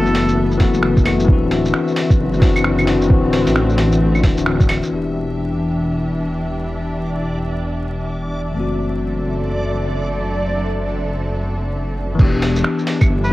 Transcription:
Already playing: detuned saw bass F#1, string section B2 B3 A4 E5, tine electric piano E3 A3 B3 F#4, muted trumpet A4
0.06 shaker
0.15 open hi-hat
0.28 shaker
0.51 shaker
0.58 tine electric piano E3 A3 B3 F#4, kick, open hi-hat
0.74 shaker
0.83 finger snap
0.97 kick, shaker
1.03 tine electric piano E3 A3 B3, open hi-hat, claves
1.07 tine electric piano F#4
1.20 shaker
1.24 detuned saw bass D1, tine electric piano E3 C4, kick
1.29 string section D3, tine electric piano D4 F#4
1.43 string section F#4
1.51 string section C4, open hi-hat
1.65 shaker
1.74 finger snap
1.88 shaker
1.96 open hi-hat
2.11 kick, shaker
2.19 detuned saw bass F#1
2.33 shaker
2.40 tine electric piano E3 C4 D4 F#4, kick, open hi-hat
2.56 claves, shaker
2.64 finger snap, claves
2.79 claves, shaker
2.85 tine electric piano E3 C4 D4 F#4, open hi-hat
3.01 shaker
3.06 tine electric piano E3 C4
3.10 detuned saw bass D1, tine electric piano D4 F#4, kick
3.33 open hi-hat
3.47 detuned saw bass A1, open hi-hat, shaker
3.56 finger snap
3.69 shaker
3.78 open hi-hat
3.92 shaker
4.15 claves, shaker
4.23 detuned saw bass D1, kick, open hi-hat
4.33 tine electric piano E3 C4
4.38 tine electric piano D4 F#4, shaker
4.46 finger snap
4.60 kick, shaker
4.69 open hi-hat, claves
4.83 shaker
4.87 detuned saw bass E1, tine electric piano E3 B3
4.92 string section E3, synth texture D4 D5, tine electric piano D4 G4
5.08 string section G4
5.14 string section D4
8.52 tine electric piano E3 A3
8.56 detuned saw bass F#1, string section F#3, tine electric piano C4
8.60 tine electric piano F#4
8.76 string section C4
9.03 string section A4
12.15 tine electric piano E3 B3
12.19 detuned saw bass E1, string section E3, tine electric piano D4 G4, kick, crash
12.31 string section G4
12.38 string section D4
12.42 open hi-hat
12.56 shaker
12.64 finger snap
12.79 shaker
12.87 open hi-hat
13.01 string section E5, kick, claves, shaker
13.10 detuned saw bass G1
13.24 muted trumpet B4, shaker

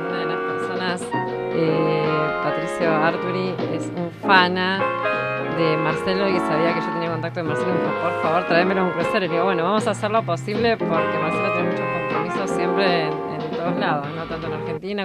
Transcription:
Already playing: saxophone section D#3 A#3 C#4 F#4
0.09 upright bass D#2, grand piano F#3 A#3 C#4 F4, kick, ride
0.48 upright bass A#1, hi-hat pedal
0.61 snare
0.74 snare
0.87 upright bass G#1, snare
1.01 snare
1.12 grand piano F#3 A#3 C4 F#4, trumpet section F#4 C5 F5 A#5, mid tom
1.26 upright bass C2, saxophone section F#3 C4 D#4 A#4, snare, hi-hat pedal
1.51 kick, crash
1.65 upright bass C#2, saxophone section G#3 D#4 F4 C5, grand piano G#3 C4 C#4 D#4 F4, kick
2.04 upright bass F2, saxophone section C4 F4 G#4 D#5, kick, snare, hi-hat pedal, ride
2.28 ride
2.42 upright bass D#2, saxophone section G#3 D#4 F4 C#5, kick, ride
2.81 upright bass C#2, grand piano G#3 C4 C#4 D#4 G4, saxophone section G#3 D#4 F4 C5, kick, snare, hi-hat pedal, ride
3.06 saxophone section G3 D4 D#4 A#4, kick, crash
3.20 upright bass C2
3.45 snare
3.58 upright bass A#1, grand piano A#3 C4 D4 D#4 G4, kick, snare, hi-hat pedal, ride
3.83 ride
3.97 upright bass A1, kick, ride
4.23 grand piano A3 C#4 D#4 F4 G#4
4.36 upright bass G#1, kick, snare, hi-hat pedal, ride
4.61 ride
4.74 upright bass A#1, saxophone section G#3 C#4 F4 C5, kick, ride
4.98 saxophone section G#4 C5 D#5, ride
5.02 saxophone section C#4
5.12 upright bass C2, kick, snare, hi-hat pedal, ride
5.37 saxophone section G#3 C4 F4 C#5, grand piano A#3 C#4 F4 G#4 C5, ride
5.51 upright bass C#2, saxophone section G#3 C#4 F4 C5, kick, ride
5.89 upright bass F2, saxophone section G#3 C#4 A#4, kick, snare, hi-hat pedal, ride
5.93 saxophone section F4
6.14 saxophone section F#3 C#4 E4 A4, ride
6.28 upright bass F#2, grand piano A3 C#4 E4 F#4 A4, kick, ride
6.67 upright bass C#3, kick, snare, hi-hat pedal, ride
6.92 ride
7.06 upright bass B2, kick, ride
7.45 upright bass A2, saxophone section A3 D#4 F#4 B4, hi-hat pedal, mid tom
7.58 snare
7.70 grand piano G#3 A#3 C#4 D#4 F4, floor tom
7.84 upright bass G#2, saxophone section A#3 F4 G#4 C5, kick, crash
8.23 upright bass G2, saxophone section C#4 G#4 A#4 D#5, kick, snare, hi-hat pedal, ride
8.47 grand piano G#3 A#3 C#4 D#4 F4, ride
8.61 upright bass F2, saxophone section A#3 F4 G#4 C#5, kick, ride
8.86 muted upright bass stroke
9.00 upright bass D#2, saxophone section G#3 C#4 F4 C5, kick, snare, hi-hat pedal, ride
9.24 saxophone section G3 C#4 F4 A#4, kick, crash
9.39 upright bass C#2
9.63 kick
9.77 upright bass A#1, kick, snare, hi-hat pedal, ride
10.02 ride
10.16 upright bass C2, kick, ride
10.54 upright bass G1, kick, snare, hi-hat pedal, ride
10.79 grand piano F3 G#3 C4 D#4 G4, ride
10.94 upright bass G#1, saxophone section G#3 D#4 G4 C5, kick, ride
11.20 saxophone section C4 G4 G#4 D#5
11.32 upright bass A#1, kick, snare, hi-hat pedal, ride
11.57 grand piano F3 G#3 C4 D#4 G4, saxophone section A#3 D#4 G4 C#5, ride
11.71 upright bass C2, saxophone section G#3 D#4 G4 C5, kick, ride
12.10 upright bass D2, saxophone section D#3 G3 C4 G#4, snare, hi-hat pedal, ride
12.27 saxophone section F4
12.34 saxophone section F3 A#3 C#4 G4, muted upright bass stroke, snare, ride
12.48 upright bass D#2, grand piano F3 A#3 C4 C#4 G4
12.73 muted upright bass stroke
12.87 upright bass F2, kick, snare, hi-hat pedal, ride
13.11 ride
13.26 upright bass G2
13.39 snare
13.51 snare
13.65 upright bass D#2, grand piano F3 A#3 C4 C#4 G4, hi-hat pedal, high tom
13.77 high tom
13.90 muted upright bass stroke, high tom
14.03 upright bass G#1, kick, crash
14.17 snare
14.30 snare
14.42 upright bass A#1, trombone section G#3 C4 G4 A#4, kick, hi-hat pedal, ride
14.66 ride

